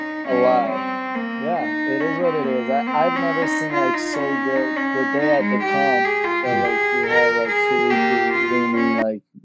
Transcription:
0.00 0.26 D#4 medium
0.27 0.68 G3 medium
0.27 0.70 C#4 medium
0.70 1.13 C4 medium
1.15 1.58 A#3 medium
1.58 2.00 D#4 medium
2.00 2.22 C#4 medium
2.23 2.44 C4 medium
2.43 2.86 A#3 medium
2.87 3.15 C4 medium
3.16 3.44 C#4 medium
3.42 3.71 D#4 medium
3.73 3.93 F4 medium
3.94 4.14 D#4 medium
4.15 4.56 C#4 medium
4.56 4.77 D#4 medium
4.77 5.19 C#4 medium
5.20 5.40 D#4 medium
5.41 5.61 G#3 loud
5.62 6.03 G4 medium
6.04 6.25 G#4 medium
6.24 6.45 F4 medium
6.45 6.65 G4 medium
6.64 7.07 G#4 medium
7.06 7.48 A#4 loud
7.48 7.90 G#4 loud
7.90 8.30 A#3 medium
7.90 8.33 G4 loud
8.33 8.76 F4 medium
8.77 8.98 C#4 medium
8.98 9.02 D#4 medium

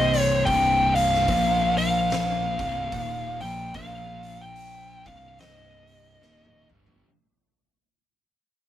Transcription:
0.00 0.43 C1 loud
0.00 0.45 C2 medium
0.00 0.46 G2 loud
0.00 0.46 C3 loud
0.00 0.45 C4 medium
0.00 0.44 G4 medium
0.00 0.46 C5 medium
0.00 0.21 D#5 medium
0.14 open hi-hat medium
0.21 0.42 C#5 medium
0.45 1.25 C1 medium
0.45 1.28 C2 loud
0.45 1.28 G2 loud
0.45 1.28 C3 loud
0.45 0.95 G5 loud
0.45 kick loud
0.45 open hi-hat medium
0.95 1.74 F5 medium
0.95 open hi-hat medium
1.14 snare soft
1.28 2.56 A#1 loud
1.28 2.58 A#2 loud
1.28 2.58 F3 loud
1.28 2.59 A#3 loud
1.28 kick loud
1.28 open hi-hat medium
1.77 3.47 F5 loud
1.77 open hi-hat medium
2.10 snare loud
2.10 open hi-hat medium
2.58 2.90 C1 medium
2.58 2.91 C2 loud
2.58 2.91 G2 loud
2.58 2.92 C3 loud
2.58 kick loud
2.58 open hi-hat soft
2.92 3.38 D#1 medium
2.92 3.40 D#2 loud
2.92 3.40 A#2 loud
2.92 3.41 D#3 loud
2.92 kick loud
2.92 open hi-hat medium
3.41 3.72 A#1 loud
3.41 3.73 A#2 loud
3.41 3.74 F3 loud
3.41 3.74 A#3 loud
3.41 3.72 G5 medium
3.41 open hi-hat medium
3.74 5.02 A#1 loud
3.74 5.04 A#2 medium
3.74 5.05 F3 medium
3.74 5.05 A#3 loud
3.74 4.43 F5 medium
3.74 kick loud
3.74 open hi-hat medium
4.23 open hi-hat medium
4.41 5.09 G5 loud
4.56 open hi-hat medium
5.06 6.17 C1 medium
5.06 6.20 C2 medium
5.06 6.20 G2 medium
5.06 6.21 C3 loud
5.06 5.40 F5 medium
5.06 kick loud
5.06 open hi-hat medium
5.39 6.67 D#5 medium
5.39 snare loud
5.39 open hi-hat medium
5.87 open hi-hat medium
6.22 6.67 D#1 medium
6.22 6.69 D#2 medium
6.22 6.70 A#2 loud
6.22 6.70 D#3 loud
6.22 snare medium
6.45 high tom medium
6.70 7.01 G1 medium
6.70 7.03 G2 loud
6.70 7.03 D3 medium
6.70 7.03 G3 loud
6.70 mid tom medium
6.87 floor tom medium

